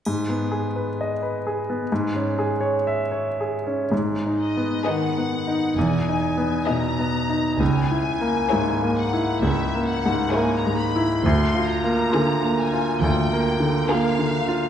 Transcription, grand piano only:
X:1
M:4/4
L:1/16
Q:1/4=66
K:G#m
V:1 name="Grand piano"
G,, B, G B d B G B, G,, C G c e c G C | (3G,,2 D2 B,2 (3D,2 B,2 D2 (3E,,2 D2 B,2 (3B,,2 B,2 D2 | (3C,,2 E2 A,2 (3G,,2 A,2 E2 (3C,,2 A,2 G,,2 (3A,2 G,,2 E2 | (3=D,,2 ^E2 A,2 (3=D,2 A,2 E2 (3D,,2 A,2 D,2 (3A,2 D,2 E2 |]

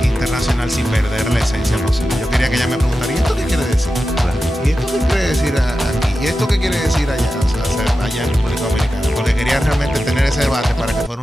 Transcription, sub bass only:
X:1
M:4/4
L:1/16
Q:"Swing 16ths" 1/4=130
K:Edor
V:1 name="Sub bass" clef=bass
E,,,2 z E,,, z6 z B,,, z2 B,,, z | E,,,2 z E,,, z6 z B,,, z2 B,,, z | E,,,2 z E,,, z6 z B,,, z2 B,,, z | E,,,2 z E,,, z6 z B,,, z2 B,,, z |
E,,,2 z E,,, z6 z B,,, z2 B,,, z | E,,,2 z E,,, z6 B,,, z3 E,,, D,,, |]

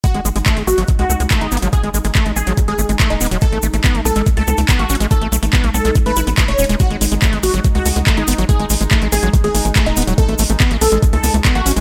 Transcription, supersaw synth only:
X:1
M:4/4
L:1/16
Q:1/4=142
K:G#phr
V:1 name="Supersaw synth"
F z4 z F z2 F2 z2 D z2 | G z4 z G z2 G2 z2 D z2 | A z4 z A z2 A2 z2 F z2 | A z4 z A z2 B2 z2 c z2 |
F z4 z F z2 F2 z2 D z2 | G z4 z G z2 G2 z2 D z2 | A z4 z A z2 A2 z2 F z2 |]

